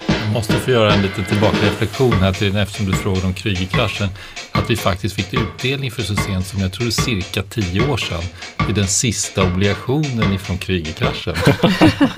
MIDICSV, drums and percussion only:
0, 0, Header, 1, 2, 480
1, 0, Start_track
1, 0, Tempo, 405132
1, 113, Time_signature, 4, 2, 24, 8
1, 13288, End_track
2, 0, Start_track
2, 0, Title_t, "Drums"
2, 102, Note_on_c, 9, 38, 120
2, 102, Note_on_c, 9, 49, 87
2, 108, Note_on_c, 9, 36, 110
2, 221, Note_off_c, 9, 38, 0
2, 221, Note_off_c, 9, 49, 0
2, 226, Note_off_c, 9, 36, 0
2, 584, Note_on_c, 9, 38, 106
2, 589, Note_on_c, 9, 36, 105
2, 703, Note_off_c, 9, 38, 0
2, 707, Note_off_c, 9, 36, 0
2, 1062, Note_on_c, 9, 38, 114
2, 1062, Note_on_c, 9, 49, 77
2, 1067, Note_on_c, 9, 36, 114
2, 1180, Note_off_c, 9, 38, 0
2, 1180, Note_off_c, 9, 49, 0
2, 1186, Note_off_c, 9, 36, 0
2, 1551, Note_on_c, 9, 38, 64
2, 1670, Note_off_c, 9, 38, 0
2, 1679, Note_on_c, 9, 38, 72
2, 1797, Note_off_c, 9, 38, 0
2, 1813, Note_on_c, 9, 38, 102
2, 1927, Note_off_c, 9, 38, 0
2, 1927, Note_on_c, 9, 38, 100
2, 2046, Note_off_c, 9, 38, 0
2, 2289, Note_on_c, 9, 42, 85
2, 2408, Note_off_c, 9, 42, 0
2, 2507, Note_on_c, 9, 36, 108
2, 2512, Note_on_c, 9, 37, 113
2, 2625, Note_off_c, 9, 36, 0
2, 2630, Note_off_c, 9, 37, 0
2, 2767, Note_on_c, 9, 42, 87
2, 2886, Note_off_c, 9, 42, 0
2, 3245, Note_on_c, 9, 42, 85
2, 3364, Note_off_c, 9, 42, 0
2, 3468, Note_on_c, 9, 36, 98
2, 3468, Note_on_c, 9, 37, 104
2, 3586, Note_off_c, 9, 36, 0
2, 3587, Note_off_c, 9, 37, 0
2, 3732, Note_on_c, 9, 42, 93
2, 3851, Note_off_c, 9, 42, 0
2, 4207, Note_on_c, 9, 42, 88
2, 4326, Note_off_c, 9, 42, 0
2, 4427, Note_on_c, 9, 36, 104
2, 4429, Note_on_c, 9, 37, 109
2, 4545, Note_off_c, 9, 36, 0
2, 4547, Note_off_c, 9, 37, 0
2, 4686, Note_on_c, 9, 42, 90
2, 4804, Note_off_c, 9, 42, 0
2, 5170, Note_on_c, 9, 42, 86
2, 5288, Note_off_c, 9, 42, 0
2, 5392, Note_on_c, 9, 36, 91
2, 5392, Note_on_c, 9, 37, 103
2, 5510, Note_off_c, 9, 36, 0
2, 5510, Note_off_c, 9, 37, 0
2, 5660, Note_on_c, 9, 37, 60
2, 5662, Note_on_c, 9, 42, 97
2, 5779, Note_off_c, 9, 37, 0
2, 5781, Note_off_c, 9, 42, 0
2, 6138, Note_on_c, 9, 42, 88
2, 6256, Note_off_c, 9, 42, 0
2, 6353, Note_on_c, 9, 36, 103
2, 6356, Note_on_c, 9, 37, 105
2, 6471, Note_off_c, 9, 36, 0
2, 6475, Note_off_c, 9, 37, 0
2, 6619, Note_on_c, 9, 42, 91
2, 6738, Note_off_c, 9, 42, 0
2, 7100, Note_on_c, 9, 42, 81
2, 7218, Note_off_c, 9, 42, 0
2, 7314, Note_on_c, 9, 36, 99
2, 7319, Note_on_c, 9, 37, 107
2, 7433, Note_off_c, 9, 36, 0
2, 7438, Note_off_c, 9, 37, 0
2, 7585, Note_on_c, 9, 46, 51
2, 7703, Note_off_c, 9, 46, 0
2, 7793, Note_on_c, 9, 44, 63
2, 7912, Note_off_c, 9, 44, 0
2, 8058, Note_on_c, 9, 42, 85
2, 8177, Note_off_c, 9, 42, 0
2, 8272, Note_on_c, 9, 36, 105
2, 8274, Note_on_c, 9, 37, 105
2, 8390, Note_off_c, 9, 36, 0
2, 8392, Note_off_c, 9, 37, 0
2, 8540, Note_on_c, 9, 42, 84
2, 8658, Note_off_c, 9, 42, 0
2, 9019, Note_on_c, 9, 42, 84
2, 9137, Note_off_c, 9, 42, 0
2, 9234, Note_on_c, 9, 36, 92
2, 9234, Note_on_c, 9, 37, 111
2, 9353, Note_off_c, 9, 36, 0
2, 9353, Note_off_c, 9, 37, 0
2, 9502, Note_on_c, 9, 37, 65
2, 9504, Note_on_c, 9, 46, 54
2, 9621, Note_off_c, 9, 37, 0
2, 9623, Note_off_c, 9, 46, 0
2, 9717, Note_on_c, 9, 44, 67
2, 9836, Note_off_c, 9, 44, 0
2, 9974, Note_on_c, 9, 42, 87
2, 10093, Note_off_c, 9, 42, 0
2, 10184, Note_on_c, 9, 37, 112
2, 10188, Note_on_c, 9, 36, 107
2, 10302, Note_off_c, 9, 37, 0
2, 10307, Note_off_c, 9, 36, 0
2, 10457, Note_on_c, 9, 42, 88
2, 10576, Note_off_c, 9, 42, 0
2, 10940, Note_on_c, 9, 42, 91
2, 11058, Note_off_c, 9, 42, 0
2, 11149, Note_on_c, 9, 37, 107
2, 11152, Note_on_c, 9, 36, 98
2, 11268, Note_off_c, 9, 37, 0
2, 11270, Note_off_c, 9, 36, 0
2, 11414, Note_on_c, 9, 42, 90
2, 11524, Note_on_c, 9, 37, 67
2, 11532, Note_off_c, 9, 42, 0
2, 11642, Note_off_c, 9, 37, 0
2, 11887, Note_on_c, 9, 42, 89
2, 12005, Note_off_c, 9, 42, 0
2, 12109, Note_on_c, 9, 36, 105
2, 12109, Note_on_c, 9, 37, 115
2, 12227, Note_off_c, 9, 36, 0
2, 12227, Note_off_c, 9, 37, 0
2, 12372, Note_on_c, 9, 42, 84
2, 12490, Note_off_c, 9, 42, 0
2, 12852, Note_on_c, 9, 42, 84
2, 12970, Note_off_c, 9, 42, 0
2, 13072, Note_on_c, 9, 36, 94
2, 13072, Note_on_c, 9, 37, 106
2, 13190, Note_off_c, 9, 36, 0
2, 13191, Note_off_c, 9, 37, 0
2, 13288, End_track
0, 0, End_of_file